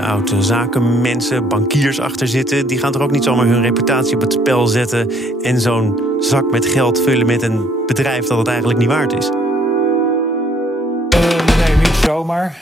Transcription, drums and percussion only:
11.12 kick loud
11.12 ride medium
11.21 snare soft
11.31 ride medium
11.40 kick medium
11.48 snare loud
11.48 ride medium
11.57 snare medium
11.67 ride medium
11.85 kick loud
11.85 ride medium
11.94 ride soft
12.03 ride medium

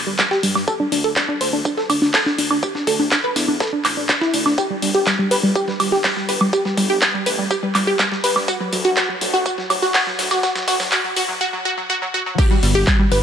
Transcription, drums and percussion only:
0.19 kick loud
0.19 snare loud
0.19 clap loud
0.19 tambourine medium
0.31 snare medium
0.43 open hi-hat loud
0.43 tambourine medium
0.56 snare soft
0.56 high woodblock medium
0.68 kick loud
0.68 tambourine medium
0.92 open hi-hat loud
0.92 tambourine medium
1.04 closed hi-hat soft
1.16 kick loud
1.16 snare loud
1.16 clap loud
1.16 tambourine medium
1.41 open hi-hat loud
1.41 tambourine medium
1.65 kick loud
1.65 tambourine medium
1.77 snare soft
1.90 open hi-hat loud
1.90 tambourine medium
1.90 high woodblock medium
2.02 snare soft
2.14 kick loud
2.14 snare loud
2.14 clap loud
2.14 open hi-hat medium
2.26 snare soft
2.38 open hi-hat loud
2.38 tambourine medium
2.51 high woodblock medium
2.63 kick loud
2.63 tambourine medium
2.75 snare soft
2.87 kick medium
2.87 open hi-hat loud
2.87 tambourine medium
3.11 kick loud
3.11 snare loud
3.11 clap loud
3.11 tambourine medium
3.36 snare loud
3.36 open hi-hat loud
3.36 tambourine medium
3.60 kick loud
3.60 snare loud
3.60 tambourine medium
3.85 clap medium
3.85 open hi-hat loud
3.85 tambourine medium
3.85 high woodblock medium
4.09 kick loud
4.09 snare loud
4.09 clap loud
4.09 tambourine medium
4.21 snare medium
4.34 open hi-hat loud
4.34 tambourine medium
4.46 snare soft
4.46 high woodblock medium
4.58 kick loud
4.58 tambourine medium
4.82 open hi-hat loud
4.82 tambourine medium
4.95 closed hi-hat soft
5.07 kick loud
5.07 snare loud
5.07 clap loud
5.07 tambourine medium
5.31 open hi-hat loud
5.31 tambourine medium
5.55 kick loud
5.55 tambourine medium
5.68 snare soft
5.80 open hi-hat loud
5.80 tambourine medium
5.80 high woodblock medium
5.92 snare soft
6.04 kick loud
6.04 snare loud
6.04 clap loud
6.04 open hi-hat medium
6.17 snare soft
6.29 open hi-hat loud
6.29 tambourine medium
6.41 high woodblock medium
6.53 kick loud
6.53 tambourine medium
6.65 snare soft
6.77 kick medium
6.77 open hi-hat medium
6.77 tambourine medium
7.02 kick loud
7.02 snare loud
7.02 clap loud
7.02 tambourine medium
7.26 open hi-hat loud
7.26 tambourine medium
7.51 kick loud
7.51 tambourine medium
7.75 clap medium
7.75 open hi-hat loud
7.75 tambourine medium
7.75 high woodblock medium
7.99 kick loud
7.99 snare loud
7.99 clap loud
7.99 tambourine medium
8.12 snare medium
8.24 open hi-hat loud
8.24 tambourine medium
8.36 snare soft
8.36 high woodblock medium
8.48 kick loud
8.48 tambourine medium
8.73 open hi-hat loud
8.73 tambourine medium
8.85 closed hi-hat soft
8.97 kick loud
8.97 snare loud
8.97 clap loud
8.97 tambourine medium
9.21 open hi-hat loud
9.21 tambourine medium
9.46 kick loud
9.46 tambourine medium
9.58 snare soft
9.70 open hi-hat loud
9.70 tambourine medium
9.70 high woodblock medium
9.82 snare soft
9.94 kick loud
9.94 snare loud
9.94 clap loud
9.94 open hi-hat medium
10.07 snare soft
10.19 snare loud
10.19 open hi-hat loud
10.19 tambourine medium
10.31 snare loud
10.31 tambourine medium
10.31 high woodblock medium
10.43 kick loud
10.43 snare loud
10.43 tambourine medium
10.56 snare loud
10.56 tambourine medium
10.68 kick medium
10.68 snare loud
10.68 open hi-hat loud
10.68 tambourine medium
10.80 snare loud
10.80 tambourine medium
10.92 kick loud
10.92 snare loud
10.92 clap loud
10.92 open hi-hat medium
10.92 tambourine medium
11.16 open hi-hat loud
11.16 tambourine medium
12.38 kick loud
12.38 crash loud
12.38 tambourine medium
12.63 open hi-hat loud
12.63 tambourine medium
12.75 closed hi-hat soft
12.87 kick loud
12.87 snare loud
12.87 clap loud
12.87 tambourine medium
13.12 open hi-hat medium
13.12 tambourine medium

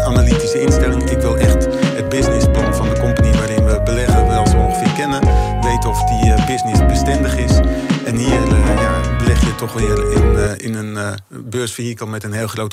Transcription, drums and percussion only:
0.16 kick medium
0.30 snare loud
0.30 closed hi-hat medium
0.68 kick loud
0.68 closed hi-hat medium
1.07 closed hi-hat medium
1.43 kick loud
1.43 closed hi-hat medium
1.83 snare loud
1.83 closed hi-hat medium
2.22 closed hi-hat medium
2.43 kick medium
2.59 closed hi-hat medium
2.83 snare soft
2.96 closed hi-hat medium
3.19 kick medium
3.33 snare loud
3.33 closed hi-hat medium
3.58 kick medium
3.70 closed hi-hat medium
4.09 kick loud
4.09 closed hi-hat medium
4.46 kick loud
4.46 closed hi-hat medium
4.85 snare loud
4.85 closed hi-hat medium
5.23 kick loud
5.23 closed hi-hat medium
5.63 closed hi-hat medium
6.00 closed hi-hat medium
6.23 kick medium
6.37 snare loud
6.37 closed hi-hat medium
6.75 kick loud
6.75 closed hi-hat medium
7.14 closed hi-hat medium
7.50 kick loud
7.50 closed hi-hat medium
7.90 snare loud
7.90 closed hi-hat medium
8.29 closed hi-hat medium
8.51 kick medium
8.67 closed hi-hat medium
9.04 closed hi-hat medium
9.27 kick loud
9.41 snare loud
9.41 closed hi-hat medium
9.78 closed hi-hat medium
10.16 kick loud
10.16 closed hi-hat medium

